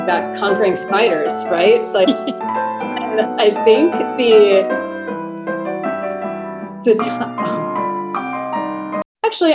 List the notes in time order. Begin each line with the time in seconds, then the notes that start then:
0.10 A2 F#4 D5
0.43 D5
0.48 F#3 A3 F#4 C5
0.88 F#3 A3 F#4 D5
1.07 G4 E5
1.26 A2 A4 F#5
1.45 G4 E5
1.64 F#3 A3 F#4 A4 F#5
2.04 F#3 A3 F#4 G4 E5
2.41 A2 A5
2.49 B5
2.55 C5 A5
2.80 F#3 B3 D#4 B4 G5
3.18 F#3 B3 D#4 A4 F#5
3.56 A2 D#5 A5
3.74 B4 G5
3.92 F#3 B3 D#4 A4 F#5
4.31 F#3 B3 D#4 G4 E5
4.50 F#4 D#5
4.70 G2 E4 C5
5.07 E3 G3 E4 B4
5.47 E3 G3 E4 C5
5.65 F#4 D5
5.83 G2 G4 E5
6.02 F#4 D5
6.22 E3 G3 E4 G4 E5
6.61 E3 G3 E4
6.99 B1 F5 D6
7.38 D3 G3 F4 D#5 C6
7.75 D3 G3 F4 D5 B5
8.15 C2 G5 D6
8.33 D#5 C6
8.53 D#3 G3 D#4 D5 A#5
8.92 D#3 G3 D#4 D#5 C6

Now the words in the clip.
about conquering spiders, right? Like, I think the the time. Actually,